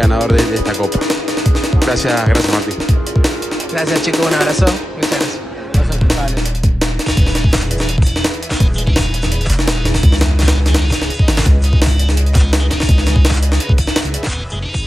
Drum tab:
HH |x---x---o---x---x-x-x---x---x---|x---x---x-x-x---x---oooox-x-x---|x---x---o---x---x-x-x---x---o-o-|o-o-x---x-x-----o-o-o-----------|
SD |--------o-----o-------o-o---o-o-|--o-o---o-----o-----ooooo-----o-|--------o-----o-------o-o---o-o-|o-o-o---o-------o-o-o-----------|
BD |o-----o-------------------------|o-----o-----------o-------------|o-----o-------------------------|------o-------------------------|

HH |x---x---o---x---x-x-x---x---x---|x---x---x-x-x---x---x---x-x-x---|x---x---o---x---x-x-x---x---x---|x---x---x-x---x-x---x---x---o-o-|
SD |--------o-----o---------o---o-o-|--o-o---o-----o-------o-o-----o-|--------o-----o-------o-o---o-o-|--o-o---o-o---o-o---o-o-----o-o-|
BD |o-----o-------------o-----------|o-----o-----------o-------------|o-----o-------------------------|o-------------------------o-----|

HH |x---x---o---x---x-x-x---x---x---|x---x---x-x-x---x---x---x-x-x---|
SD |--------o-----o---------o---o-o-|--o-o---o-----o-------o-o-----o-|
BD |o-----o-------------o-----------|o-----o-----------o-------------|